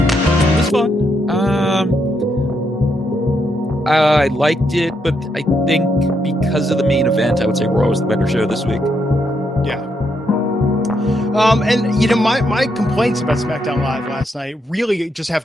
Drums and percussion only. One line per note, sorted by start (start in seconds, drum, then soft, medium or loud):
0.10 clap loud
0.10 shaker soft
0.26 shaker soft
0.40 low conga medium
0.40 shaker medium
0.57 shaker soft
0.71 shaker soft
0.87 shaker soft
1.00 low conga medium
1.00 shaker medium
1.30 clap medium
1.30 shaker soft
1.46 low conga medium
1.46 shaker soft
1.61 shaker medium
1.77 shaker soft
1.90 low conga medium
1.90 shaker soft
2.07 shaker soft
2.21 shaker medium
2.37 low conga medium
2.37 shaker soft
2.50 clap medium
2.50 shaker soft
2.80 low conga medium
2.80 shaker medium
3.26 low conga medium
3.26 shaker soft
3.41 shaker medium
3.57 shaker soft
3.70 clap medium
3.70 low conga medium
3.70 shaker soft
3.87 shaker soft
4.01 shaker medium
4.16 low conga medium
4.16 shaker soft
4.46 clap soft
4.60 low conga medium
4.60 shaker medium
4.77 shaker soft
4.90 clap medium
4.90 shaker soft
5.06 low conga medium
5.06 shaker soft
5.21 shaker medium
5.37 shaker soft
5.50 low conga medium
5.50 shaker soft
5.81 shaker medium
5.96 low conga medium
5.96 shaker soft
6.10 clap medium
6.10 shaker soft
6.27 shaker soft
6.40 low conga medium
6.40 shaker medium
6.71 shaker soft
6.86 low conga medium
6.86 shaker soft
7.01 shaker medium
7.17 shaker soft
7.30 clap medium
7.30 low conga medium
7.30 shaker soft
7.47 shaker soft
7.61 shaker medium
7.77 low conga medium
7.77 shaker soft
7.91 shaker soft
8.20 low conga medium
8.20 shaker medium
8.37 shaker soft
8.50 clap medium
8.50 shaker soft
8.66 low conga medium
8.66 shaker soft
8.81 shaker medium
8.97 shaker soft
9.10 low conga medium
9.10 shaker soft
9.26 clap soft
9.41 shaker medium
9.56 low conga medium
9.56 shaker soft
9.70 clap medium
9.70 shaker soft
9.87 shaker soft
10.00 low conga medium
10.00 shaker medium
10.17 shaker soft
10.31 shaker soft
10.47 shaker soft
10.60 low conga medium
10.60 shaker medium
10.77 shaker soft
10.90 clap medium
10.90 shaker soft
11.07 low conga medium
11.07 shaker soft
11.21 shaker medium
11.37 shaker soft
11.50 low conga medium
11.50 shaker soft
11.67 shaker soft
11.81 shaker medium
11.96 low conga medium
11.96 shaker soft
12.10 clap medium
12.10 shaker soft
12.40 low conga medium
12.40 shaker medium
12.57 shaker soft
12.71 shaker soft
12.86 low conga medium
12.86 shaker soft
13.00 shaker medium
13.17 shaker soft
13.30 clap medium
13.30 low conga medium
13.30 shaker soft
13.47 shaker soft
13.61 shaker medium
13.76 low conga medium
13.76 shaker soft
13.91 shaker soft
14.06 clap soft
14.06 shaker soft
14.20 low conga medium
14.20 shaker medium